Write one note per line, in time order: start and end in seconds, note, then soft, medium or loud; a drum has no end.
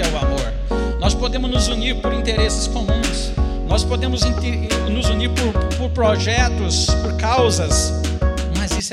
0.00 0.16 F#1 loud
0.00 0.18 G#3 medium
0.00 0.18 A#3 medium
0.00 0.18 C#4 medium
0.00 0.18 F#4 loud
0.04 snare loud
0.04 clap loud
0.22 0.72 F#1 medium
0.22 0.40 G#3 medium
0.22 0.40 A#3 medium
0.22 0.40 C#4 medium
0.22 0.40 F#4 medium
0.22 0.32 C#5 medium
0.22 kick medium
0.38 snare medium
0.71 1.01 A#1 medium
0.71 0.91 G#3 medium
0.71 0.91 A#3 medium
0.71 0.91 C#4 medium
0.71 0.91 F#4 medium
0.71 0.82 A#4 medium
1.04 1.50 F#1 loud
1.04 1.51 G#3 medium
1.04 1.51 A#3 medium
1.04 1.51 C#4 medium
1.04 1.51 F#4 loud
1.04 kick loud
1.55 1.99 F#1 medium
1.55 2.00 G#3 medium
1.55 2.00 A#3 medium
1.55 2.00 C#4 medium
1.55 2.01 F#4 medium
1.55 1.65 D#5 medium
1.55 kick medium
1.71 cross-stick medium
2.04 2.34 A#1 medium
2.04 2.35 G#3 medium
2.04 2.35 A#3 medium
2.04 2.35 C#4 medium
2.04 2.35 F#4 medium
2.04 2.15 C#5 medium
2.37 2.83 G#1 loud
2.37 2.84 G#3 loud
2.37 2.84 A#3 medium
2.37 2.84 C#4 medium
2.37 2.85 F#4 loud
2.37 2.49 D#5 medium
2.37 kick loud
2.88 3.32 F#1 medium
2.88 3.34 G#3 medium
2.88 3.34 A#3 medium
2.88 3.34 C#4 medium
2.88 3.34 F#4 medium
2.88 2.98 C#5 medium
2.88 kick medium
3.04 snare loud
3.04 clap medium
3.37 3.67 F1 medium
3.37 3.68 G#3 medium
3.37 3.68 A#3 medium
3.37 3.69 C#4 medium
3.37 3.69 F#4 medium
3.37 kick medium
3.71 4.16 D#2 loud
3.71 4.17 F#3 medium
3.71 4.18 A#3 medium
3.71 4.18 D#4 medium
3.71 4.18 F#4 loud
3.71 kick medium
4.22 4.65 D#2 loud
4.22 4.67 F#3 medium
4.22 4.67 A#3 medium
4.22 4.67 D#4 medium
4.22 4.67 F#4 medium
4.22 4.32 D#5 medium
4.22 kick medium
4.38 cross-stick medium
4.71 5.01 C#2 loud
4.71 5.02 F#3 medium
4.71 5.02 A#3 medium
4.71 5.02 D#4 medium
4.71 5.02 F#4 medium
4.71 4.82 C#5 medium
4.71 snare loud
4.71 clap medium
5.04 5.50 D#2 loud
5.04 5.51 F#3 medium
5.04 5.51 A#3 medium
5.04 5.51 D#4 medium
5.04 5.51 F#4 loud
5.04 5.15 D#5 medium
5.04 kick loud
5.38 snare loud
5.38 clap medium
5.55 6.06 D#2 medium
5.55 5.73 F#3 medium
5.55 5.73 A#3 medium
5.55 5.73 D#4 medium
5.55 5.73 F#4 medium
5.55 5.65 C#5 medium
5.55 kick medium
5.71 snare medium
6.04 6.34 F#2 medium
6.04 6.24 F#3 medium
6.04 6.24 A#3 medium
6.04 6.24 D#4 medium
6.04 6.24 F#4 medium
6.04 6.15 A#4 medium
6.37 6.83 D#2 loud
6.37 6.84 F#3 medium
6.37 6.84 A#3 medium
6.37 6.84 D#4 medium
6.37 6.84 F#4 loud
6.37 kick medium
6.88 7.32 D#2 medium
6.88 7.34 F#3 medium
6.88 7.34 A#3 medium
6.88 7.34 D#4 medium
6.88 7.34 F#4 medium
6.88 6.98 D#5 medium
6.88 kick medium
7.04 cross-stick medium
7.37 7.67 F2 loud
7.37 7.68 D#3 medium
7.37 7.68 A#3 medium
7.37 7.68 D#4 medium
7.37 7.69 F#4 medium
7.37 7.49 C#5 medium
7.71 8.16 D#2 loud
7.71 8.18 F#3 medium
7.71 8.18 A#3 medium
7.71 8.18 D#4 medium
7.71 8.18 F#4 loud
7.71 7.82 D#5 medium
7.71 kick medium
8.04 snare medium
8.22 8.65 C#2 medium
8.22 8.67 F#3 medium
8.22 8.67 A#3 medium
8.22 8.67 D#4 medium
8.22 8.67 F#4 medium
8.22 8.32 C#5 medium
8.22 kick medium
8.38 snare medium
8.55 snare medium
8.71 8.80 C2 loud
8.71 8.80 F#3 medium
8.71 8.80 A#3 medium
8.71 8.80 D#4 medium
8.71 8.80 F#4 medium
8.71 snare medium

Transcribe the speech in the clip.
ao amor. Nós podemos nos unir por interesses comuns, nós podemos nos unir por, por projetos, por causas, mas isso